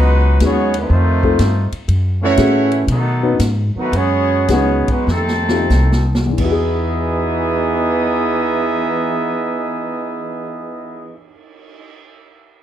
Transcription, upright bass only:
Already playing: C#2
0.41 D#2
0.90 F2
1.39 G2
1.72 muted upright bass stroke
1.88 F#2
2.38 A2
2.88 B2
3.39 G#2
3.76 muted upright bass stroke
3.92 F#2
4.48 C#2
5.07 F2
5.70 C2
6.38 E2

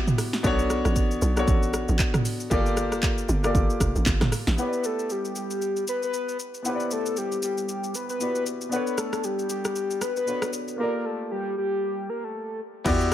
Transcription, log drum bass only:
0.44 B1
0.85 A1
1.22 B1
1.48 A1
1.89 A1
2.51 G1
2.92 F1
3.29 G1
3.55 G1
3.80 F1
3.96 A1
4.06 G1
4.22 G1
4.47 A1
12.86 E2

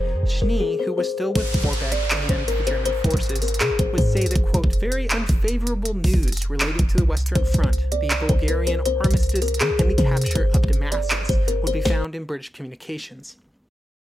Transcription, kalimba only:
Already playing: C5
0.42 A#4
0.60 G#4
0.79 C5
0.98 C5
1.35 C5
1.92 D5
2.29 C5
2.48 A#4
2.67 C5
2.86 C5
3.42 A#4
3.60 G#4
3.79 C5
3.98 C5
7.35 C5
7.92 D5
8.29 C5
8.48 A#4
8.67 C5
8.86 C5
9.42 A#4
9.61 G#4
9.79 C5
9.98 C5
10.35 C5
10.92 D5
11.29 C5
11.48 A#4
11.67 C5
11.85 C5

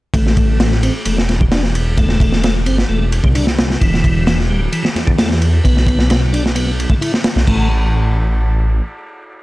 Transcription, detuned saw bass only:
0.14 A1
1.06 E1
2.67 G1
2.89 E1
3.24 C2
3.81 E1
4.50 D1
4.95 E2
5.65 B1
7.36 B1
7.47 A1

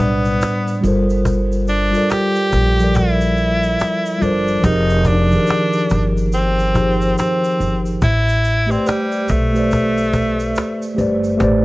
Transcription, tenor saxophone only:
0.00 B3
1.69 D4
2.11 G4
2.96 E4
4.22 D4
4.64 D#4
5.07 D4
6.34 C4
7.18 C4
8.03 E4
8.71 C4
8.88 G3
9.30 A3

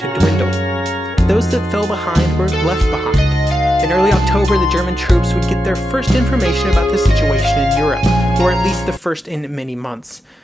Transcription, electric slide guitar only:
Already playing: F#4
2.53 A4
3.18 D#5
3.51 F5
3.84 A5
4.48 C6
6.46 G#4
7.11 D#5
7.44 F5
7.77 G#5
8.40 A#5

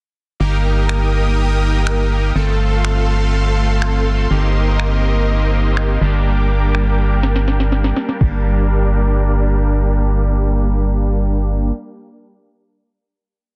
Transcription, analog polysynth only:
0.40 A#3 D#4 G4 A#4
2.35 A3 C4 F4 A4
4.30 A#3 C4 D#4 G4
6.01 G3 A#3 D4 G4
8.21 G3 A#3 D4 G4

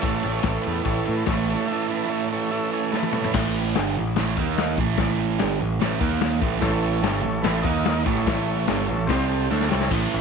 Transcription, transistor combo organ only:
0.00 E4 A4 C#5
0.19 E4 A4 C#5
0.41 E4 A4 C#5
0.60 E4 A4 B4
0.83 E4 A4 C#5
1.07 E4 A4 B4
1.27 E4 A4 C#5
1.47 E4 A4 C#5
1.65 E4 A4 E5
1.89 E4 A4 B4
2.09 E4 A4 C#5
2.32 E4 A4 C#5
2.51 E4 A4 C#5 E5
2.73 E4 A4 C#5 G#5
2.92 E4 A4 B4 A5
3.11 E4 A4 C#5 B5
6.61 E4 A4 C#5
6.82 E4 A4 C#5
7.01 E4 A4 C#5
7.22 E4 A4 C#5
7.41 E4 A4 B4
7.62 D#4 A#4 D#5
8.06 E4 A4 C#5
8.46 E4 A4 C#5
8.68 E4 A4 C#5
8.87 E4 A4 C#5
9.06 C4 G4 C5
9.28 C4 G4 A4
9.50 E4 A4 C#5
9.71 E4 A4 C#5

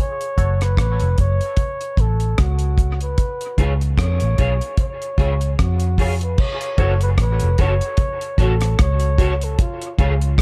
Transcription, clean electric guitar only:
3.58 F4 G#4 C#5
4.38 F4 G#4 C#5
5.18 F4 G#4 C#5
5.99 F4 G#4 C#5
6.79 F#4 A4 C#5
7.58 F#4 A4 C#5
8.39 F#4 A4 C#5
9.18 F#4 A4 C#5
9.99 F4 G#4 C#5

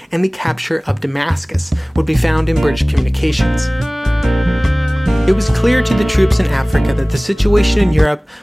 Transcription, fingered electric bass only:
2.15 A#1
2.80 D2
2.98 C2
3.40 A#1
4.06 A1
4.24 A#1
4.65 D2
5.07 A1
5.49 A#1
6.14 C2
6.32 A#1
6.74 A1
7.40 G1
7.57 A#1
7.98 G1

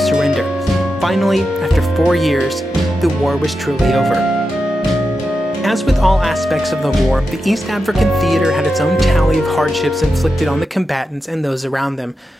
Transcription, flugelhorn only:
Already playing: D#5
0.35 C#5
0.68 C#5
1.02 C5
1.37 A#4
1.73 C5
3.81 F5
4.51 D#5
4.84 D#5
5.22 D#5
5.56 C#5
5.91 D#5
7.98 C#5
8.68 C5
9.37 A#4
9.74 A#4
10.08 A4

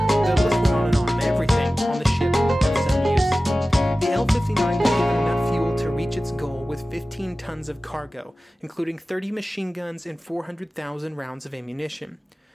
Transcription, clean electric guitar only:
0.10 G#4
0.23 F#4
0.36 F4
2.21 F4
2.35 G#4
2.50 C5
2.63 C#5
2.78 C5
3.05 G#4
3.18 F#4
4.80 G#4
4.86 A#4
4.92 C#5

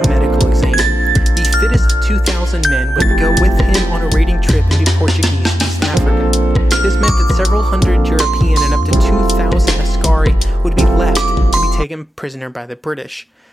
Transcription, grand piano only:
Already playing: C5
0.01 F3 A#3 C4
0.06 D4 A4
2.97 F3 A3 C4
3.02 E4 F#4
3.10 G4
5.93 F3 A#3 C4
5.98 D4 G#4
6.07 A4
7.80 F3 A#3 C4 D4 A4
8.90 G3 C4 E4
8.95 F4 G#4
9.03 A4
10.77 G3 C4 E4 F4 A4

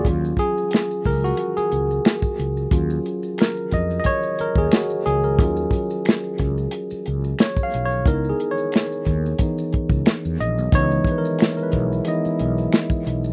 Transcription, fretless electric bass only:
0.05 D#2
1.06 C#2
1.58 muted fretless electric bass stroke
1.72 C#2
2.39 C#2
2.72 D#2
3.73 F2
4.40 muted fretless electric bass stroke
4.56 D#2
5.06 C#2
5.39 D#2
6.40 C#2
6.92 muted fretless electric bass stroke
7.08 C#2
7.74 B1
8.06 C#2
9.07 D#2
9.90 C#2
10.25 E2
10.40 A#1
10.59 B1
10.73 C#2
11.74 B1
12.26 muted fretless electric bass stroke
12.40 B1
13.07 B1

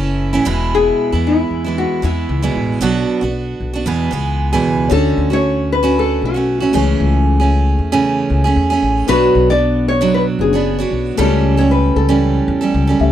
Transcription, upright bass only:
Already playing: F#1
0.46 E1
1.13 E2
1.51 E2
2.03 E2
2.29 C#2
2.55 A1
2.81 B1
3.22 B1
3.60 B1
3.86 E2
4.12 C#2
4.64 C#2
4.91 D2
5.17 D2
6.22 B1
6.74 C#2
7.00 C#2
7.79 E2
8.30 C#2
8.56 E2
8.82 A1
9.08 B1
9.35 B1
10.39 F#1
10.91 B1
11.18 C#2
11.96 C#2
12.48 E2
12.74 C#2
13.00 C#2

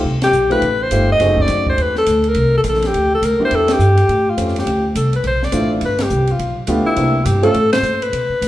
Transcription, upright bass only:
0.05 C2
0.31 B1
0.62 A1
0.92 G1
1.20 F#1
1.49 F#2
1.78 D#2
2.07 D2
2.36 C2
2.64 A#1
2.94 D2
3.22 D2
3.39 muted upright bass stroke
3.51 E2
3.79 G2
4.09 A2
4.38 F2
4.66 D2
4.95 C2
5.24 B1
5.53 A1
5.81 G1
6.10 C2
6.39 B1
6.68 D2
6.85 muted upright bass stroke
6.96 C2
7.25 G2
7.54 A2
7.82 A#2
8.13 B2
8.29 muted upright bass stroke
8.41 A2

